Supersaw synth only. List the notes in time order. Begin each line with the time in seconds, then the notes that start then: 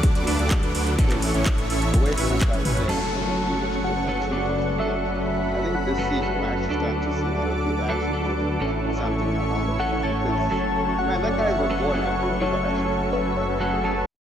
0.03 D4 F#4 A4
0.15 D4 F#4 B4
0.27 D4 F#4 B4
0.39 D4 F#4 A4
0.63 D4 F#4 B4
0.75 D4 F#4 B4
0.99 C#4 E4 A4
1.34 C#4 E4 C#5
1.46 C#4 E4 A4
1.70 C#4 E4 A4
1.94 C#4 E4 A4
2.06 C#4 E4 B4
2.18 C#4 E4 B4
2.30 C#4 E4 F#4
2.53 C#4 E4 B4
2.65 C#4 E4 B4
2.89 C#4 F#4 A4
3.25 C#4 F#4 C#5
3.37 C#4 F#4 A4
3.61 C#4 F#4 A4
3.84 C#4 F#4 A4
3.96 C#4 F#4 B4
4.08 C#4 F#4 B4
4.20 C#4 F#4 G#4
4.44 C#4 F#4 B4
4.56 C#4 F#4 B4
4.80 C#4 F#4 A4
5.15 C#4 F#4 C#5
5.27 C#4 F#4 A4
5.51 C#4 F#4 A4
5.75 C#4 F#4 A4
5.87 C#4 F#4 B4
5.99 C#4 F#4 B4
6.10 C#4 F#4 G#4
6.34 C#4 F#4 B4
6.46 C#4 F#4 B4
6.70 D4 F#4 A4
7.06 D4 F#4 D5
7.18 D4 F#4 A4
7.41 D4 F#4 A4
7.65 D4 F#4 A4
7.77 D4 F#4 B4
7.89 D4 F#4 B4
8.01 D4 F#4 A4
8.25 D4 F#4 B4
8.37 D4 F#4 B4
8.60 C#4 E4 A4
8.96 C#4 E4 C#5
9.08 C#4 E4 A4
9.32 C#4 E4 A4
9.56 C#4 E4 A4
9.68 C#4 E4 B4
9.91 C#4 E4 C#5
10.03 C#4 E4 C#5
10.27 C#4 E4 C#5
10.51 C#4 F#4 A4
10.87 C#4 F#4 C#5
10.99 C#4 F#4 A4
11.22 C#4 F#4 A4
11.46 C#4 F#4 A4
11.58 C#4 F#4 B4
11.70 C#4 F#4 B4
11.82 C#4 F#4 G#4
12.06 C#4 F#4 B4
12.18 C#4 F#4 B4
12.41 C#4 F#4 A4
12.77 C#4 F#4 C#5
12.89 C#4 F#4 A4
13.13 C#4 F#4 A4
13.37 C#4 F#4 A4
13.49 C#4 F#4 B4
13.60 C#4 F#4 B4
13.72 C#4 F#4 G#4
13.96 C#4 F#4 B4